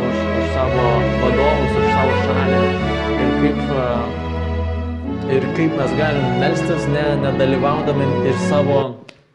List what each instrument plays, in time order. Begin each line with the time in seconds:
Already playing: double bass section E2, viola section G#3, cello section E4, violin section C#5 E5
0.65 double bass section C#2, viola section A3, cello section F#4, violin section C#5 E5
1.00 viola section A3, cello section E4, violin section C#5 E5
1.28 cello section B4
1.36 viola section A3, cello section A4, violin section C#5 E5
1.72 double bass section F#2, viola section A3, cello section A4, violin section C#5 F#5
2.08 cello section B4
2.35 cello section A4
2.44 viola section A3, cello section F#4, violin section C#5 F#5
2.80 double bass section D2, viola section A3, cello section E4, violin section D5 F#5
3.17 viola section A3, cello section D4, violin section D5 F#5
3.44 cello section C#4
3.53 cello section B3, viola section B3, violin section D5 F#5
3.73 violin section C#5
3.91 double bass section E2, cello section G#3, viola section B3, violin section B4 E5
5.04 double bass section A1, cello section A2, viola section F#3 A3, violin section C#4 F#4 A4
5.23 violin section D4
5.42 viola section E3, violin section C#4 C#5
5.69 violin section D5
5.78 double bass section B1, cello section B2, viola section G#3, violin section B3 G#4 E5
5.96 violin section G#4
6.14 double bass section C#2, cello section C#3, viola section F#3 A3, violin section A3 A4 F#5
6.32 violin section E4
6.51 viola section E3 A3, violin section E4 C#5
6.69 viola section E3
6.87 viola section E3 G#3, violin section B3 B4
7.05 violin section A4
7.23 double bass section F#1, cello section F#2, viola section F#3, violin section C#4 F#4 A4
7.59 viola section G#3 B3, violin section C#4 F#4 G#4
7.86 violin section A4
7.95 double bass section G#1, cello section G#2, viola section F#3 A3, violin section B3 B4
8.13 viola section G#3
8.30 double bass section A1, cello section A2, viola section F#3, violin section A3 F#4 C#5
8.49 violin section C#4
8.66 viola section F#3 C#4, violin section F#4 A4